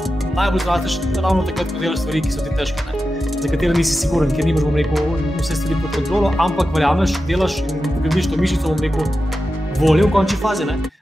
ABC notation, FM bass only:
X:1
M:4/4
L:1/16
Q:"Swing 16ths" 1/4=110
K:G#phr
V:1 name="FM bass" clef=bass
G,,, z G,,,4 z2 D,,2 z G,,, z4 | F,,, z F,,,4 z4 E,,, F,,, z E,,, E,,, z | C,, z C,,4 z2 G,,,2 z C,, z4 | D,, z D,,4 z4 C,, D,, z C,, C,, z |
G,,, z G,,,4 z2 D,,2 z G,,, z4 |]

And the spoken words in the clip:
najbolj zrasteš ravno takrat, ko delaš stvari, ki so ti težke, ne. Za katere nisi siguren, ker nimaš, bom rekel, vse stvari pod kontrolo, ampak verjameš, delaš in gradiš to mišico, bom rekel, volje v končni fazi, ne,